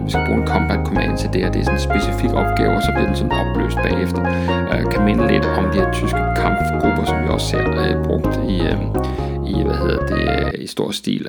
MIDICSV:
0, 0, Header, 1, 4, 480
1, 0, Start_track
1, 0, Key_signature, -5, "major"
1, 0, Tempo, 469851
1, 1701, Time_signature, 4, 2, 24, 8
1, 10736, End_track
2, 0, Start_track
2, 0, Title_t, "Steel pan"
2, 0, Program_c, 0, 114
2, 148, Note_on_c, 0, 70, 75
2, 149, Note_on_c, 0, 78, 93
2, 477, Note_off_c, 0, 70, 0
2, 478, Note_off_c, 0, 78, 0
2, 512, Note_on_c, 0, 78, 92
2, 514, Note_on_c, 0, 70, 70
2, 953, Note_off_c, 0, 78, 0
2, 954, Note_off_c, 0, 70, 0
2, 983, Note_on_c, 0, 80, 83
2, 984, Note_on_c, 0, 72, 65
2, 1429, Note_off_c, 0, 72, 0
2, 1429, Note_off_c, 0, 80, 0
2, 1701, Note_on_c, 0, 80, 109
2, 1713, Note_on_c, 0, 72, 83
2, 1809, Note_off_c, 0, 80, 0
2, 1819, Note_off_c, 0, 72, 0
2, 1940, Note_on_c, 0, 77, 101
2, 1948, Note_on_c, 0, 68, 80
2, 2388, Note_off_c, 0, 77, 0
2, 2392, Note_off_c, 0, 68, 0
2, 2415, Note_on_c, 0, 77, 90
2, 2426, Note_on_c, 0, 68, 75
2, 2491, Note_off_c, 0, 77, 0
2, 2497, Note_off_c, 0, 68, 0
2, 2503, Note_on_c, 0, 77, 66
2, 2567, Note_off_c, 0, 77, 0
2, 2580, Note_on_c, 0, 77, 77
2, 2634, Note_off_c, 0, 77, 0
2, 2646, Note_on_c, 0, 77, 67
2, 2722, Note_off_c, 0, 77, 0
2, 2734, Note_on_c, 0, 77, 84
2, 2797, Note_off_c, 0, 77, 0
2, 2809, Note_on_c, 0, 77, 72
2, 2879, Note_off_c, 0, 77, 0
2, 2891, Note_on_c, 0, 77, 81
2, 2967, Note_off_c, 0, 77, 0
2, 3018, Note_on_c, 0, 80, 97
2, 3034, Note_on_c, 0, 72, 76
2, 3363, Note_off_c, 0, 72, 0
2, 3378, Note_on_c, 0, 82, 102
2, 3391, Note_off_c, 0, 80, 0
2, 3397, Note_on_c, 0, 73, 81
2, 3827, Note_off_c, 0, 82, 0
2, 3838, Note_off_c, 0, 73, 0
2, 3852, Note_on_c, 0, 80, 103
2, 3869, Note_on_c, 0, 72, 80
2, 4304, Note_off_c, 0, 80, 0
2, 4314, Note_off_c, 0, 72, 0
2, 4338, Note_on_c, 0, 80, 91
2, 4361, Note_on_c, 0, 72, 75
2, 4577, Note_off_c, 0, 72, 0
2, 4577, Note_on_c, 0, 82, 105
2, 4589, Note_off_c, 0, 80, 0
2, 4596, Note_on_c, 0, 73, 80
2, 5037, Note_off_c, 0, 73, 0
2, 5058, Note_on_c, 0, 72, 89
2, 5076, Note_off_c, 0, 82, 0
2, 5078, Note_on_c, 0, 65, 71
2, 5295, Note_off_c, 0, 65, 0
2, 5296, Note_on_c, 0, 73, 95
2, 5309, Note_off_c, 0, 72, 0
2, 5316, Note_on_c, 0, 65, 67
2, 5365, Note_off_c, 0, 73, 0
2, 5378, Note_on_c, 0, 73, 66
2, 5384, Note_off_c, 0, 65, 0
2, 5445, Note_off_c, 0, 73, 0
2, 5457, Note_on_c, 0, 73, 73
2, 5516, Note_off_c, 0, 73, 0
2, 5528, Note_on_c, 0, 73, 65
2, 5595, Note_off_c, 0, 73, 0
2, 5607, Note_on_c, 0, 73, 79
2, 5667, Note_off_c, 0, 73, 0
2, 5679, Note_on_c, 0, 73, 63
2, 5749, Note_off_c, 0, 73, 0
2, 5761, Note_on_c, 0, 73, 77
2, 5836, Note_off_c, 0, 73, 0
2, 5898, Note_on_c, 0, 73, 93
2, 5918, Note_on_c, 0, 65, 70
2, 6235, Note_off_c, 0, 73, 0
2, 6245, Note_off_c, 0, 65, 0
2, 6262, Note_on_c, 0, 77, 95
2, 6282, Note_on_c, 0, 68, 72
2, 6325, Note_off_c, 0, 77, 0
2, 6338, Note_on_c, 0, 77, 65
2, 6347, Note_off_c, 0, 68, 0
2, 6397, Note_off_c, 0, 77, 0
2, 6409, Note_on_c, 0, 77, 72
2, 6480, Note_off_c, 0, 77, 0
2, 6493, Note_on_c, 0, 77, 65
2, 6562, Note_off_c, 0, 77, 0
2, 6574, Note_on_c, 0, 77, 83
2, 6632, Note_off_c, 0, 77, 0
2, 6644, Note_on_c, 0, 77, 72
2, 6708, Note_off_c, 0, 77, 0
2, 6721, Note_on_c, 0, 77, 82
2, 6783, Note_off_c, 0, 77, 0
2, 6795, Note_on_c, 0, 77, 68
2, 6871, Note_off_c, 0, 77, 0
2, 6978, Note_on_c, 0, 77, 93
2, 6998, Note_on_c, 0, 70, 72
2, 7215, Note_off_c, 0, 70, 0
2, 7221, Note_on_c, 0, 78, 91
2, 7228, Note_off_c, 0, 77, 0
2, 7237, Note_on_c, 0, 73, 74
2, 7668, Note_off_c, 0, 78, 0
2, 7677, Note_off_c, 0, 73, 0
2, 7702, Note_on_c, 0, 75, 91
2, 7711, Note_on_c, 0, 66, 71
2, 7931, Note_off_c, 0, 66, 0
2, 7938, Note_on_c, 0, 73, 87
2, 7950, Note_off_c, 0, 75, 0
2, 7955, Note_on_c, 0, 66, 68
2, 8386, Note_off_c, 0, 73, 0
2, 8395, Note_off_c, 0, 66, 0
2, 8416, Note_on_c, 0, 72, 77
2, 8427, Note_on_c, 0, 63, 60
2, 9098, Note_off_c, 0, 72, 0
2, 9103, Note_off_c, 0, 63, 0
2, 9864, Note_on_c, 0, 68, 81
2, 10012, Note_off_c, 0, 68, 0
2, 10020, Note_on_c, 0, 72, 77
2, 10185, Note_off_c, 0, 72, 0
2, 10188, Note_on_c, 0, 73, 83
2, 10333, Note_off_c, 0, 73, 0
2, 10339, Note_on_c, 0, 75, 95
2, 10488, Note_off_c, 0, 75, 0
2, 10497, Note_on_c, 0, 77, 89
2, 10660, Note_on_c, 0, 75, 86
2, 10664, Note_off_c, 0, 77, 0
2, 10736, Note_off_c, 0, 75, 0
2, 10736, End_track
3, 0, Start_track
3, 0, Title_t, "Steel pan"
3, 0, Program_c, 1, 114
3, 141, Note_on_c, 1, 68, 80
3, 143, Note_on_c, 1, 60, 75
3, 143, Note_on_c, 1, 63, 67
3, 283, Note_off_c, 1, 60, 0
3, 283, Note_off_c, 1, 68, 0
3, 284, Note_off_c, 1, 63, 0
3, 378, Note_on_c, 1, 70, 76
3, 379, Note_on_c, 1, 63, 64
3, 381, Note_on_c, 1, 60, 67
3, 595, Note_off_c, 1, 63, 0
3, 595, Note_off_c, 1, 70, 0
3, 596, Note_off_c, 1, 60, 0
3, 738, Note_on_c, 1, 60, 75
3, 740, Note_on_c, 1, 63, 65
3, 740, Note_on_c, 1, 68, 76
3, 955, Note_off_c, 1, 60, 0
3, 956, Note_off_c, 1, 63, 0
3, 956, Note_off_c, 1, 68, 0
3, 1101, Note_on_c, 1, 68, 81
3, 1103, Note_on_c, 1, 60, 72
3, 1103, Note_on_c, 1, 63, 69
3, 1317, Note_off_c, 1, 68, 0
3, 1318, Note_off_c, 1, 60, 0
3, 1318, Note_off_c, 1, 63, 0
3, 1460, Note_on_c, 1, 63, 69
3, 1460, Note_on_c, 1, 68, 82
3, 1463, Note_on_c, 1, 60, 75
3, 1606, Note_off_c, 1, 63, 0
3, 1606, Note_off_c, 1, 68, 0
3, 1607, Note_off_c, 1, 60, 0
3, 1702, Note_on_c, 1, 61, 74
3, 1703, Note_on_c, 1, 65, 70
3, 1704, Note_on_c, 1, 68, 82
3, 1918, Note_off_c, 1, 61, 0
3, 1919, Note_off_c, 1, 65, 0
3, 1919, Note_off_c, 1, 68, 0
3, 2066, Note_on_c, 1, 61, 75
3, 2067, Note_on_c, 1, 68, 80
3, 2068, Note_on_c, 1, 65, 68
3, 2207, Note_off_c, 1, 61, 0
3, 2208, Note_off_c, 1, 65, 0
3, 2208, Note_off_c, 1, 68, 0
3, 2299, Note_on_c, 1, 61, 67
3, 2299, Note_on_c, 1, 65, 64
3, 2301, Note_on_c, 1, 68, 75
3, 2517, Note_off_c, 1, 65, 0
3, 2518, Note_off_c, 1, 61, 0
3, 2519, Note_off_c, 1, 68, 0
3, 2661, Note_on_c, 1, 65, 64
3, 2662, Note_on_c, 1, 61, 75
3, 2662, Note_on_c, 1, 68, 84
3, 2879, Note_off_c, 1, 61, 0
3, 2879, Note_off_c, 1, 65, 0
3, 2879, Note_off_c, 1, 68, 0
3, 3029, Note_on_c, 1, 61, 77
3, 3029, Note_on_c, 1, 65, 67
3, 3029, Note_on_c, 1, 68, 82
3, 3243, Note_off_c, 1, 61, 0
3, 3243, Note_off_c, 1, 65, 0
3, 3243, Note_off_c, 1, 68, 0
3, 3386, Note_on_c, 1, 61, 78
3, 3386, Note_on_c, 1, 68, 86
3, 3388, Note_on_c, 1, 65, 68
3, 3531, Note_off_c, 1, 61, 0
3, 3531, Note_off_c, 1, 65, 0
3, 3531, Note_off_c, 1, 68, 0
3, 3626, Note_on_c, 1, 65, 68
3, 3627, Note_on_c, 1, 61, 73
3, 3627, Note_on_c, 1, 70, 86
3, 3842, Note_off_c, 1, 61, 0
3, 3842, Note_off_c, 1, 65, 0
3, 3842, Note_off_c, 1, 70, 0
3, 3988, Note_on_c, 1, 61, 70
3, 3988, Note_on_c, 1, 65, 67
3, 3988, Note_on_c, 1, 70, 84
3, 4130, Note_off_c, 1, 61, 0
3, 4130, Note_off_c, 1, 65, 0
3, 4130, Note_off_c, 1, 70, 0
3, 4230, Note_on_c, 1, 61, 73
3, 4231, Note_on_c, 1, 65, 61
3, 4231, Note_on_c, 1, 70, 81
3, 4444, Note_off_c, 1, 61, 0
3, 4444, Note_off_c, 1, 65, 0
3, 4445, Note_off_c, 1, 70, 0
3, 4580, Note_on_c, 1, 61, 71
3, 4582, Note_on_c, 1, 65, 67
3, 4582, Note_on_c, 1, 70, 86
3, 4799, Note_off_c, 1, 61, 0
3, 4800, Note_off_c, 1, 65, 0
3, 4800, Note_off_c, 1, 70, 0
3, 4945, Note_on_c, 1, 61, 76
3, 4947, Note_on_c, 1, 65, 66
3, 4948, Note_on_c, 1, 70, 86
3, 5162, Note_off_c, 1, 61, 0
3, 5163, Note_off_c, 1, 65, 0
3, 5163, Note_off_c, 1, 70, 0
3, 5312, Note_on_c, 1, 61, 81
3, 5313, Note_on_c, 1, 65, 72
3, 5313, Note_on_c, 1, 68, 89
3, 5454, Note_off_c, 1, 61, 0
3, 5454, Note_off_c, 1, 65, 0
3, 5454, Note_off_c, 1, 68, 0
3, 5553, Note_on_c, 1, 66, 65
3, 5554, Note_on_c, 1, 63, 74
3, 5555, Note_on_c, 1, 70, 79
3, 5766, Note_off_c, 1, 63, 0
3, 5766, Note_off_c, 1, 66, 0
3, 5766, Note_off_c, 1, 70, 0
3, 5916, Note_on_c, 1, 63, 76
3, 5917, Note_on_c, 1, 66, 69
3, 5918, Note_on_c, 1, 73, 86
3, 6054, Note_off_c, 1, 63, 0
3, 6055, Note_off_c, 1, 66, 0
3, 6055, Note_off_c, 1, 73, 0
3, 6154, Note_on_c, 1, 73, 76
3, 6155, Note_on_c, 1, 63, 67
3, 6156, Note_on_c, 1, 66, 65
3, 6366, Note_off_c, 1, 63, 0
3, 6366, Note_off_c, 1, 73, 0
3, 6367, Note_off_c, 1, 66, 0
3, 6515, Note_on_c, 1, 63, 74
3, 6516, Note_on_c, 1, 66, 66
3, 6517, Note_on_c, 1, 70, 77
3, 6726, Note_off_c, 1, 63, 0
3, 6727, Note_off_c, 1, 66, 0
3, 6727, Note_off_c, 1, 70, 0
3, 6877, Note_on_c, 1, 63, 76
3, 6877, Note_on_c, 1, 66, 73
3, 6881, Note_on_c, 1, 68, 82
3, 7087, Note_off_c, 1, 63, 0
3, 7087, Note_off_c, 1, 66, 0
3, 7089, Note_off_c, 1, 68, 0
3, 7234, Note_on_c, 1, 66, 68
3, 7234, Note_on_c, 1, 70, 89
3, 7235, Note_on_c, 1, 63, 77
3, 7375, Note_off_c, 1, 63, 0
3, 7375, Note_off_c, 1, 66, 0
3, 7375, Note_off_c, 1, 70, 0
3, 7471, Note_on_c, 1, 61, 73
3, 7473, Note_on_c, 1, 68, 82
3, 7475, Note_on_c, 1, 63, 65
3, 7684, Note_off_c, 1, 61, 0
3, 7685, Note_off_c, 1, 68, 0
3, 7686, Note_off_c, 1, 63, 0
3, 7826, Note_on_c, 1, 61, 76
3, 7828, Note_on_c, 1, 63, 72
3, 7828, Note_on_c, 1, 70, 86
3, 7968, Note_off_c, 1, 61, 0
3, 7969, Note_off_c, 1, 63, 0
3, 7969, Note_off_c, 1, 70, 0
3, 8071, Note_on_c, 1, 66, 75
3, 8072, Note_on_c, 1, 63, 62
3, 8073, Note_on_c, 1, 61, 72
3, 8283, Note_off_c, 1, 66, 0
3, 8284, Note_off_c, 1, 61, 0
3, 8284, Note_off_c, 1, 63, 0
3, 8421, Note_on_c, 1, 60, 69
3, 8422, Note_on_c, 1, 68, 81
3, 8423, Note_on_c, 1, 63, 69
3, 8638, Note_off_c, 1, 60, 0
3, 8639, Note_off_c, 1, 63, 0
3, 8639, Note_off_c, 1, 68, 0
3, 8780, Note_on_c, 1, 60, 70
3, 8780, Note_on_c, 1, 63, 71
3, 8780, Note_on_c, 1, 68, 81
3, 8998, Note_off_c, 1, 60, 0
3, 8998, Note_off_c, 1, 63, 0
3, 8998, Note_off_c, 1, 68, 0
3, 9138, Note_on_c, 1, 66, 101
3, 9140, Note_on_c, 1, 60, 90
3, 9141, Note_on_c, 1, 63, 80
3, 9286, Note_off_c, 1, 66, 0
3, 9287, Note_off_c, 1, 60, 0
3, 9287, Note_off_c, 1, 63, 0
3, 9378, Note_on_c, 1, 65, 72
3, 9380, Note_on_c, 1, 68, 88
3, 9381, Note_on_c, 1, 61, 76
3, 9596, Note_off_c, 1, 65, 0
3, 9597, Note_off_c, 1, 61, 0
3, 9597, Note_off_c, 1, 68, 0
3, 9739, Note_on_c, 1, 61, 65
3, 9739, Note_on_c, 1, 65, 62
3, 9742, Note_on_c, 1, 68, 74
3, 9883, Note_off_c, 1, 61, 0
3, 9883, Note_off_c, 1, 65, 0
3, 9885, Note_off_c, 1, 68, 0
3, 9985, Note_on_c, 1, 65, 57
3, 9987, Note_on_c, 1, 61, 64
3, 9987, Note_on_c, 1, 68, 67
3, 10342, Note_off_c, 1, 65, 0
3, 10343, Note_off_c, 1, 61, 0
3, 10343, Note_off_c, 1, 68, 0
3, 10579, Note_on_c, 1, 65, 61
3, 10580, Note_on_c, 1, 61, 66
3, 10580, Note_on_c, 1, 68, 73
3, 10736, Note_off_c, 1, 61, 0
3, 10736, Note_off_c, 1, 65, 0
3, 10736, Note_off_c, 1, 68, 0
3, 10736, End_track
4, 0, Start_track
4, 0, Title_t, "Fingered electric bass"
4, 0, Program_c, 2, 33
4, 139, Note_on_c, 2, 39, 82
4, 885, Note_off_c, 2, 39, 0
4, 973, Note_on_c, 2, 32, 84
4, 1189, Note_off_c, 2, 32, 0
4, 1218, Note_on_c, 2, 32, 96
4, 1432, Note_off_c, 2, 32, 0
4, 1455, Note_on_c, 2, 32, 79
4, 1698, Note_off_c, 2, 32, 0
4, 1698, Note_on_c, 2, 37, 91
4, 2021, Note_off_c, 2, 37, 0
4, 2060, Note_on_c, 2, 32, 84
4, 2807, Note_off_c, 2, 32, 0
4, 2898, Note_on_c, 2, 37, 87
4, 3114, Note_off_c, 2, 37, 0
4, 3144, Note_on_c, 2, 37, 89
4, 3357, Note_off_c, 2, 37, 0
4, 3383, Note_on_c, 2, 35, 83
4, 3626, Note_off_c, 2, 35, 0
4, 3626, Note_on_c, 2, 34, 95
4, 3947, Note_off_c, 2, 34, 0
4, 3986, Note_on_c, 2, 41, 90
4, 4731, Note_off_c, 2, 41, 0
4, 4824, Note_on_c, 2, 34, 81
4, 5038, Note_off_c, 2, 34, 0
4, 5070, Note_on_c, 2, 34, 95
4, 5281, Note_off_c, 2, 34, 0
4, 5304, Note_on_c, 2, 38, 81
4, 5545, Note_off_c, 2, 38, 0
4, 5545, Note_on_c, 2, 39, 96
4, 5866, Note_off_c, 2, 39, 0
4, 5910, Note_on_c, 2, 34, 87
4, 6652, Note_off_c, 2, 34, 0
4, 6744, Note_on_c, 2, 39, 87
4, 6957, Note_off_c, 2, 39, 0
4, 6984, Note_on_c, 2, 39, 93
4, 7197, Note_off_c, 2, 39, 0
4, 7228, Note_on_c, 2, 39, 83
4, 7466, Note_on_c, 2, 32, 95
4, 7482, Note_off_c, 2, 39, 0
4, 7786, Note_off_c, 2, 32, 0
4, 7831, Note_on_c, 2, 39, 87
4, 8359, Note_off_c, 2, 39, 0
4, 8420, Note_on_c, 2, 32, 104
4, 8634, Note_off_c, 2, 32, 0
4, 8663, Note_on_c, 2, 32, 82
4, 8876, Note_off_c, 2, 32, 0
4, 8896, Note_on_c, 2, 32, 97
4, 9111, Note_off_c, 2, 32, 0
4, 9141, Note_on_c, 2, 36, 86
4, 9354, Note_off_c, 2, 36, 0
4, 9381, Note_on_c, 2, 37, 83
4, 9702, Note_off_c, 2, 37, 0
4, 9741, Note_on_c, 2, 37, 74
4, 10168, Note_off_c, 2, 37, 0
4, 10223, Note_on_c, 2, 37, 83
4, 10736, Note_off_c, 2, 37, 0
4, 10736, End_track
0, 0, End_of_file